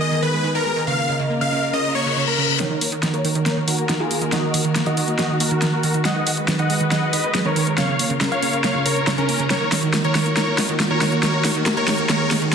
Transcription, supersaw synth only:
0.01 D#5
0.22 B4
0.55 A#4
0.87 F5
1.41 F5
1.73 D#5
1.95 C#5
2.27 A#4
2.60 A#4 C#5
3.14 A#4 C#5
3.46 A#4 C#5
3.68 F#4 A#4
4.00 F4 G#4
4.32 F#4 D#5
4.86 F#4 D#5
5.19 F#4 D#5
5.40 F#4 A#4
5.73 F#4 A#4
6.05 D#5 F#5
6.59 D#5 F#5
6.92 D#5 F#5
7.13 B4 D#5
7.46 A#4 C#5
7.78 C#5 F5
8.32 C#5 F5
8.64 C#5 F5
8.86 A#4 C#5
9.18 C#4 A#4
9.50 A#4 C#5
10.05 A#4 C#5
10.37 A#4 C#5
10.91 A#4 C#5
11.23 A#4 C#5
11.77 A#4 C#5
12.10 A#4 C#5

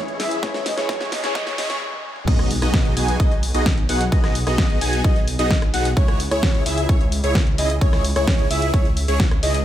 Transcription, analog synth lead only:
Already playing: C#5
0.20 E5
0.43 C#5
0.77 C#5
0.89 C#5
1.24 C#5
1.35 C#5
1.58 C#5
2.27 D#5
2.62 D#5
2.97 G#5
3.20 D#5
3.54 D#5
3.89 F#5
4.12 D#5
4.47 D#5
4.81 G#5
5.04 D#5
5.39 D#5
5.74 F#5
5.97 C#5
6.31 C#5
6.66 E5
6.89 C#5
7.24 C#5
7.58 D#5
7.81 C#5
8.16 C#5
8.51 E5
8.74 C#5
9.08 C#5
9.43 D#5

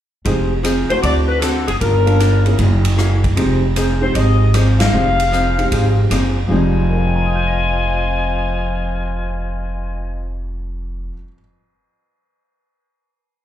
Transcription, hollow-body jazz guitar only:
0.25 F3 C4 D#4 G#4
0.63 F3 C4 D#4 G#4
1.03 D3 A3 C4 F#4
1.42 D3 A3 C4 F#4
1.80 G3 D4 F4 A#4
2.20 G3 D4 F4 A#4
2.58 F#3 A#3 E4 G#4
2.97 F#3 A#3 E4 G#4
3.36 F3 C4 D#4 G#4
3.76 F3 C4 D#4 G#4
4.16 F3 C4 D#4 G#4
4.54 F3 C4 D#4 G#4
4.93 F3 C4 D#4 G#4
5.32 F3 C4 D#4 G#4
5.71 F3 C4 D#4 G#4
6.10 F3 C4 D#4 G#4
6.47 F3
6.52 C4 D#4

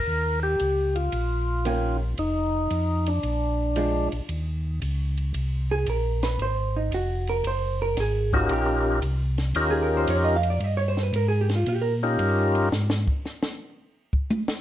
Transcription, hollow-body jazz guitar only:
1.65 D#3 A#3 C#4 G4
3.76 F3 G#3 D4
5.71 G#4
5.90 A#4
6.23 B4
6.42 C5
6.76 D#4
6.94 F#4
7.29 A#4
7.47 C5
7.82 A#4
8.00 G#4
8.34 F#4
8.53 G4
9.71 G#4
9.83 A#4
9.97 C5
10.10 C#5
10.24 D#5
10.36 F5
10.50 D5
10.64 D#5
10.77 C#5
10.88 C5
11.03 B4
11.16 A#4
11.28 G#4
11.41 G4
11.56 F4
11.68 G4
11.82 A#4

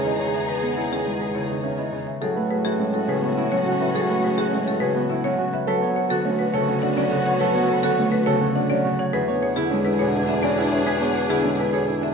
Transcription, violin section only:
Already playing: D#4 G#4
2.21 C#4 F#4
5.67 B3 F#4
9.13 D4 G#4

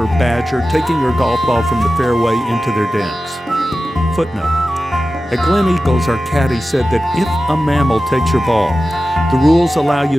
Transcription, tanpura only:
Already playing: F2 C3 F3
0.54 F3
1.13 F3
1.74 F2
2.34 C3
2.92 F3
3.49 F3
4.08 F2
4.65 C3
5.23 F3
5.82 C3
6.42 F3
7.01 F3
7.59 F2
8.17 C3
8.74 F3
9.33 F3
9.91 F2

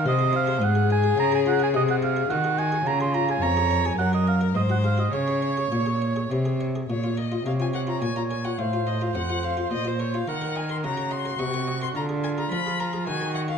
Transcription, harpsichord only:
0.06 C3
0.19 G#4
0.33 D#4
0.47 G#4
0.61 G#2 D#4
0.75 G#4
0.90 D#4
1.04 G#4
1.18 C#3
1.32 G#4
1.46 F4
1.60 G#4
1.74 C3
1.89 G#4
2.02 D#4
2.17 G#4
2.31 D#3 D#4
2.44 G#4
2.59 D#4
2.72 G#4
2.87 C#3
3.00 G#4
3.14 F4
3.29 G#4
3.43 F2
3.57 G#4
3.71 C#5
3.85 G#4
4.00 F#2
4.13 A#4
4.27 D#5
4.41 A#4
4.55 G#2
4.69 F#4
4.84 G#4
4.98 F#4
5.13 C#3
5.28 G#4
5.42 C#5
5.57 G#4
5.72 A#2 C#5
5.86 G#4
6.02 C#5
6.16 G#4
6.31 C3 C#5
6.45 G#4
6.61 C#5
6.75 G#4
6.90 A#2
7.04 F4
7.17 A#4
7.32 F4
7.46 C3 A#4
7.60 F4
7.73 A#4
7.87 F4
8.02 A#2 A#4
8.16 F4
8.31 A#4
8.45 F4
8.59 A2
8.73 F4
8.87 C5
9.01 F4
9.15 F2 C5
9.29 F4
9.43 C5
9.57 F4
9.71 A#2
9.85 F4
9.99 A#4
10.14 F4
10.28 D#3
10.41 A#4
10.56 D#5
10.69 A#4
10.84 C#3 D#5
10.97 A#4
11.11 D#5
11.25 A#4
11.39 C3 D#5
11.54 A#4
11.68 D#5
11.82 A#4
11.95 D3
12.09 G#4
12.24 A#4
12.38 G#4
12.52 F3 A#4
12.66 G#4
12.80 A#4
12.93 G#4
13.07 D#3
13.21 A#4
13.35 D#5
13.48 A#4

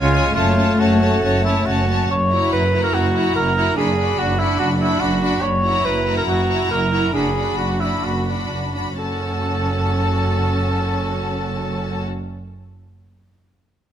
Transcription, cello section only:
Already playing: C#3
0.35 F#2
0.79 F#2
1.23 F#2
1.67 F#2
2.10 F#2
2.53 F#2
2.95 F#2
3.36 F#2
3.78 F#2
4.19 F#2
4.60 F#2
5.01 F#2
5.43 F#2
5.85 F#2
6.27 F#2
6.70 F#2
7.14 F#2
7.58 F#2
8.03 F#2
8.50 F#2
8.99 F#2

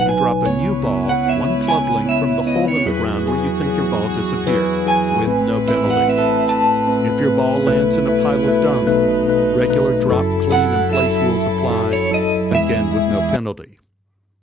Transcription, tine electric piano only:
Already playing: B1 B2 F#3 D#4 B4
0.05 F#3 D#4 B4
0.46 C#2 C#3 B3 E4 C#5
0.85 B3 E4 C#5
1.26 B3 E4 C#5
2.06 B3 E4 C#5
2.46 B3 E4 C#5
2.86 E2 F#3 E4 G#4
3.26 F#3 E4 G#4
3.66 F#3 E4 G#4
4.47 F#3 E4 B4
4.86 F#3 E4 G#4
5.27 A1 A2 A3 C4 B4
5.68 A3 C4 B4
6.07 A3 C4 B4
6.88 A3 C4 B4
7.27 A3 C4 B4
7.67 B1 B2 A3 E4 B4
8.08 A3 E4 B4
8.48 A3 E4 B4
8.87 B1 B2 A3 D#4 B4
9.28 A3 D#4 B4
9.70 A3 D#4 B4
10.10 F#1 F#2 F#3 E4 A4
10.50 F#3 E4 A4
10.91 F#3 E4 A4
11.70 F#3 E4 A4
12.11 F#3 E4 A4
12.51 E2 E3 G#3 E4 E5
12.92 G#3 E4 E5
13.31 G#3 E4 E5

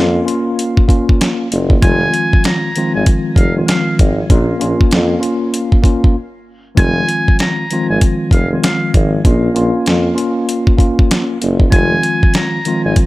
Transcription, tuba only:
Already playing: F2
1.52 F#1
1.83 F1
2.95 G#1
3.36 F1
4.00 G#1
4.30 A#1
4.61 A#1
4.92 F2
6.77 F1
7.90 G#1
8.31 F1
8.94 G#1
9.25 A#1
9.56 A#1
9.87 F2
11.42 F#1
11.72 F1
12.85 G#1

